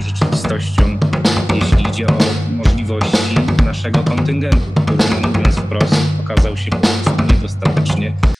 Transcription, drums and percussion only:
0.21 floor tom, mid tom
0.32 mid tom
0.44 floor tom
0.78 kick, floor tom
1.02 mid tom
1.13 floor tom
1.25 snare
1.36 floor tom
1.49 floor tom
1.61 floor tom
1.72 kick, floor tom
1.85 floor tom
2.08 floor tom, mid tom
2.20 snare, mid tom
2.65 kick, floor tom
3.01 floor tom
3.13 snare
3.36 floor tom, mid tom
3.48 floor tom
3.59 kick, floor tom
3.94 floor tom, mid tom
4.06 mid tom
4.17 floor tom
4.52 kick, floor tom
4.76 mid tom
4.87 floor tom
4.99 snare
5.11 floor tom
5.23 floor tom
5.34 floor tom
5.45 kick, floor tom
5.57 floor tom
5.81 floor tom, mid tom
5.92 snare, mid tom
6.37 kick, floor tom
6.72 floor tom
6.83 snare
7.06 floor tom, mid tom
7.18 floor tom
7.29 kick, floor tom
7.65 floor tom, mid tom
7.77 mid tom
7.89 floor tom
8.23 kick, floor tom

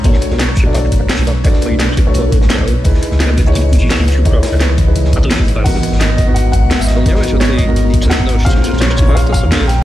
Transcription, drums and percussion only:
0.04 kick, closed hi-hat
0.13 snare
0.22 cross-stick, closed hi-hat
0.31 snare
0.39 snare, closed hi-hat
0.48 cross-stick
0.57 kick, closed hi-hat, open hi-hat
0.75 closed hi-hat
0.92 kick, closed hi-hat
1.09 snare, closed hi-hat, open hi-hat
1.27 snare, closed hi-hat, open hi-hat
1.44 kick, closed hi-hat
1.53 snare
1.62 cross-stick, closed hi-hat
1.79 snare, closed hi-hat
1.89 cross-stick
1.97 kick, closed hi-hat, open hi-hat
2.14 closed hi-hat
2.32 kick, closed hi-hat
2.41 snare
2.49 snare, closed hi-hat
2.59 kick
2.68 closed hi-hat, open hi-hat
2.85 kick, closed hi-hat
2.94 snare
3.03 cross-stick, closed hi-hat
3.11 snare
3.20 snare, closed hi-hat
3.29 cross-stick
3.37 kick, closed hi-hat, open hi-hat
3.55 closed hi-hat
3.73 kick, closed hi-hat
3.90 snare, closed hi-hat, open hi-hat
4.08 closed hi-hat, open hi-hat
4.25 kick, closed hi-hat
4.43 cross-stick, snare, closed hi-hat, open hi-hat
4.61 snare, closed hi-hat
4.69 cross-stick
4.78 kick, closed hi-hat, open hi-hat
4.96 closed hi-hat
5.05 snare
5.13 kick, closed hi-hat
5.30 snare, closed hi-hat
5.39 kick
5.48 closed hi-hat, open hi-hat
5.66 kick, closed hi-hat, crash
5.75 snare
5.83 cross-stick, closed hi-hat
5.92 snare
6.00 snare, closed hi-hat
6.10 cross-stick
6.18 kick, closed hi-hat, open hi-hat
6.36 closed hi-hat
6.53 kick, closed hi-hat
6.71 snare, closed hi-hat, open hi-hat
6.88 snare, closed hi-hat, open hi-hat
7.06 kick, closed hi-hat
7.16 snare
7.23 cross-stick, closed hi-hat
7.40 snare, closed hi-hat
7.50 cross-stick
7.59 kick, closed hi-hat, open hi-hat
7.76 closed hi-hat
7.94 kick, closed hi-hat
8.02 snare
8.11 snare, closed hi-hat
8.20 kick
8.29 closed hi-hat, open hi-hat
8.46 kick, closed hi-hat
8.55 snare
8.64 cross-stick, closed hi-hat
8.73 snare
8.81 snare, closed hi-hat
8.90 cross-stick
8.99 kick, closed hi-hat, open hi-hat
9.17 closed hi-hat
9.34 kick, closed hi-hat
9.52 snare, closed hi-hat, open hi-hat
9.69 snare, closed hi-hat, open hi-hat

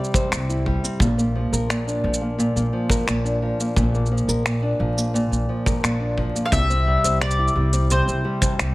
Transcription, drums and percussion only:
0.04 shaker
0.14 kick, shaker
0.32 finger snap, shaker
0.50 shaker
0.66 kick
0.85 shaker
1.00 kick, shaker
1.19 shaker
1.54 shaker
1.70 finger snap, shaker
1.88 shaker
2.14 shaker
2.40 shaker
2.57 shaker
2.90 kick, shaker
3.08 finger snap, shaker
3.26 shaker
3.60 shaker
3.76 kick, shaker
3.95 shaker
4.06 shaker
4.18 shaker
4.29 shaker
4.46 finger snap, shaker
4.98 shaker
5.16 shaker
5.33 shaker
5.66 kick, shaker
5.84 finger snap, shaker
6.18 kick
6.36 shaker
6.52 kick, closed hi-hat, shaker
6.71 shaker
7.04 closed hi-hat, shaker
7.21 finger snap, closed hi-hat
7.31 shaker
7.48 shaker
7.73 closed hi-hat, shaker
7.90 closed hi-hat, shaker
8.08 shaker
8.42 kick, closed hi-hat, shaker
8.59 finger snap, closed hi-hat, shaker

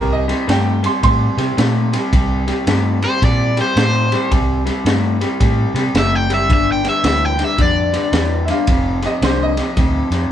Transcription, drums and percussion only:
0.29 snare, ride
0.49 snare, ride
0.84 snare, ride
1.03 kick, snare, ride
1.38 snare, ride
1.58 snare, ride
1.93 snare, ride
2.13 kick, snare, ride
2.48 snare, ride
2.67 snare, ride
3.02 snare, ride
3.22 kick, snare, ride
3.57 snare, ride
3.77 snare, ride
4.12 snare, ride
4.32 kick, snare, ride
4.67 snare, ride
4.86 snare, ride
5.21 snare, ride
5.40 kick, snare, ride
5.76 snare, ride
5.95 snare, ride
6.30 snare, ride
6.50 kick, snare, ride
6.85 snare, ride
7.04 snare, ride
7.39 snare, ride
7.58 kick, snare, ride
7.94 snare, ride
8.13 snare, ride
8.48 snare, ride
8.67 kick, snare, ride
9.02 snare, ride
9.22 snare, ride
9.57 snare, ride
9.77 kick, snare, ride
10.12 snare, ride

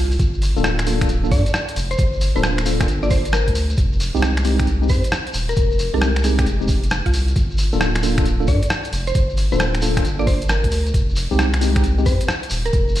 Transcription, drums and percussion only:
0.12 open hi-hat, shekere
0.19 kick, closed hi-hat, shekere
0.34 shekere
0.42 open hi-hat, shekere
0.57 shekere
0.64 cross-stick, shekere
0.79 finger snap, cross-stick, closed hi-hat, shekere
0.87 open hi-hat, shekere
1.01 finger snap, kick, closed hi-hat, shekere
1.09 closed hi-hat, shekere
1.24 shekere
1.31 kick, open hi-hat, shekere
1.46 closed hi-hat, shekere
1.54 cross-stick, shekere
1.68 closed hi-hat, shekere
1.76 open hi-hat, shekere
1.91 closed hi-hat, shekere
1.98 kick, closed hi-hat, shekere
2.13 shekere
2.21 open hi-hat, shekere
2.36 shekere
2.43 cross-stick, shekere
2.58 finger snap, closed hi-hat, shekere
2.66 open hi-hat, shekere
2.80 finger snap, kick, cross-stick, closed hi-hat, shekere
2.88 closed hi-hat, shekere
3.03 shekere
3.10 kick, open hi-hat, shekere
3.25 closed hi-hat, shekere
3.33 cross-stick, shekere
3.47 kick, closed hi-hat, shekere
3.55 open hi-hat, shekere
3.70 closed hi-hat, shekere
3.77 kick, closed hi-hat, shekere
3.92 shekere
4.00 open hi-hat, shekere
4.16 shekere
4.22 cross-stick, shekere
4.37 finger snap, cross-stick, closed hi-hat, shekere
4.44 open hi-hat, shekere
4.59 finger snap, kick, closed hi-hat, shekere
4.67 closed hi-hat, shekere
4.83 shekere
4.89 kick, open hi-hat, shekere
5.04 closed hi-hat, shekere
5.12 cross-stick, shekere
5.27 closed hi-hat, shekere
5.34 open hi-hat, shekere
5.49 closed hi-hat, shekere
5.57 kick, closed hi-hat, shekere
5.71 shekere
5.79 open hi-hat, shekere
5.95 shekere
6.01 cross-stick, shekere
6.16 finger snap, closed hi-hat, shekere
6.24 open hi-hat, shekere
6.39 finger snap, kick, cross-stick, closed hi-hat, shekere
6.46 closed hi-hat, shekere
6.61 shekere
6.68 kick, open hi-hat, shekere
6.83 closed hi-hat, shekere
6.90 cross-stick, shekere
7.06 kick, closed hi-hat, shekere
7.14 open hi-hat, shekere
7.28 closed hi-hat, shekere
7.36 kick, closed hi-hat, shekere
7.51 shekere
7.58 open hi-hat, shekere
7.72 shekere
7.81 cross-stick, shekere
7.95 finger snap, cross-stick, closed hi-hat, shekere
8.03 open hi-hat, shekere
8.18 finger snap, kick, closed hi-hat, shekere
8.26 closed hi-hat, shekere
8.40 shekere
8.48 kick, open hi-hat, shekere
8.63 closed hi-hat, shekere
8.69 cross-stick, shekere
8.84 closed hi-hat, shekere
8.93 open hi-hat, shekere
9.07 closed hi-hat, shekere
9.15 kick, closed hi-hat, shekere
9.29 shekere
9.37 open hi-hat, shekere
9.52 shekere
9.59 cross-stick, shekere
9.75 finger snap, closed hi-hat, shekere
9.82 open hi-hat, shekere
9.96 finger snap, kick, cross-stick, closed hi-hat, shekere
10.04 closed hi-hat, shekere
10.20 shekere
10.27 kick, open hi-hat, shekere
10.41 closed hi-hat, shekere
10.49 cross-stick, shekere
10.64 kick, closed hi-hat, shekere
10.71 open hi-hat, shekere
10.86 closed hi-hat, shekere
10.94 kick, closed hi-hat, shekere
11.09 shekere
11.16 open hi-hat, shekere
11.31 shekere
11.39 cross-stick, shekere
11.53 finger snap, cross-stick, closed hi-hat, shekere
11.61 open hi-hat, shekere
11.75 finger snap, kick, closed hi-hat, shekere
11.84 closed hi-hat, shekere
11.98 shekere
12.06 kick, open hi-hat, shekere
12.21 closed hi-hat, shekere
12.28 cross-stick, shekere
12.43 closed hi-hat, shekere
12.50 open hi-hat, shekere
12.65 closed hi-hat, shekere
12.73 kick, closed hi-hat, shekere
12.88 shekere
12.96 open hi-hat, shekere

